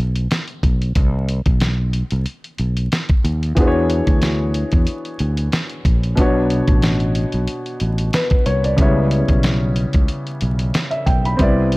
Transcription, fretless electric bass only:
0.00 0.26 B1 medium
0.63 0.91 B1 medium
0.96 1.39 C2 loud
1.46 2.02 B1 medium
2.12 2.24 C2 medium
2.59 2.87 B1 medium
3.24 3.52 D#2 medium
3.57 4.00 E2 loud
4.07 4.63 D2 medium
4.73 4.85 E2 medium
5.20 5.48 D2 medium
5.85 6.13 A#1 medium
6.18 6.61 B1 loud
6.68 7.24 A1 medium
7.34 7.46 B1 medium
7.81 8.09 A1 medium
8.46 8.74 C2 medium
8.79 9.22 C#2 loud
9.29 9.84 B1 loud
9.94 10.07 C#2 medium
10.42 10.70 B1 medium
11.07 11.35 B1 medium
11.39 11.77 C2 loud

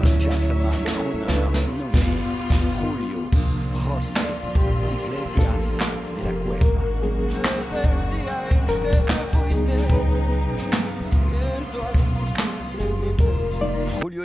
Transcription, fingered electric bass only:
0.05 0.73 D2 loud
1.14 muted fingered electric bass stroke soft
1.29 1.63 C#2 medium
1.95 2.21 G1 loud
2.52 2.81 G1 medium
3.34 4.02 C2 loud
4.43 muted fingered electric bass stroke soft
4.56 4.91 A#1 medium
5.26 muted fingered electric bass stroke soft
5.38 5.73 A1 medium
6.23 6.62 F1 medium
6.62 7.31 G#1 medium
7.72 muted fingered electric bass stroke soft
7.85 8.19 F#1 medium
8.52 muted fingered electric bass stroke soft
8.69 9.02 F1 medium
9.51 10.53 C#2 medium
11.00 muted fingered electric bass stroke soft
11.14 11.48 C#2 medium
11.82 muted fingered electric bass stroke soft
11.96 12.30 B1 medium
12.80 13.13 F#1 medium
13.20 13.88 F1 loud

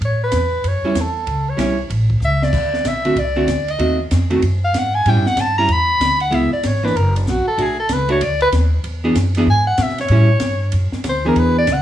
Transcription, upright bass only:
0.01 0.32 A2 medium
0.32 0.63 E2 medium
0.64 0.82 F#2 medium
0.82 muted upright bass stroke soft
0.95 1.26 E2 medium
1.26 1.57 C#2 medium
1.58 1.89 B1 medium
1.90 2.20 A1 medium
2.20 2.52 C#2 medium
2.52 2.84 D2 medium
2.84 3.15 B1 medium
3.15 3.47 C2 medium
3.47 3.78 D2 medium
3.79 4.10 D#2 medium
4.11 4.42 F2 medium
4.42 4.73 F#2 medium
4.74 5.05 G#2 medium
5.05 5.17 A2 medium
5.17 5.27 G2 medium
5.27 5.36 E2 medium
5.37 5.68 G2 medium
5.68 5.99 E2 medium
6.00 6.31 D2 medium
6.31 6.50 C#2 medium
6.63 6.94 G#1 medium
6.95 7.26 F#1 loud
7.27 7.45 A#1 medium
7.47 muted upright bass stroke soft
7.58 7.88 B1 medium
7.89 8.20 C#2 medium
8.21 8.52 D2 medium
8.52 8.83 D#2 medium
8.84 9.15 E2 medium
9.15 9.46 F#2 medium
9.47 9.77 G#2 medium
9.78 10.09 B2 loud
10.09 10.40 A2 medium
10.41 10.72 G2 medium
10.73 10.92 F#2 medium
10.93 muted upright bass stroke soft
11.04 11.35 D2 medium
11.36 11.66 E2 medium
11.67 11.81 C#2 medium

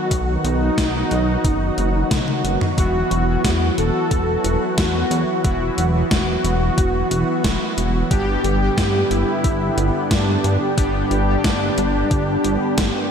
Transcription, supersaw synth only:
0.00 0.31 F#4 loud
0.44 2.64 D#4 loud
2.78 3.64 F#4 loud
3.78 4.64 A4 loud
4.78 5.64 F#4 loud
5.77 7.98 F#4 loud
8.11 8.98 G4 loud
9.11 9.98 E4 loud
10.11 10.98 D4 loud
11.11 13.11 D4 loud

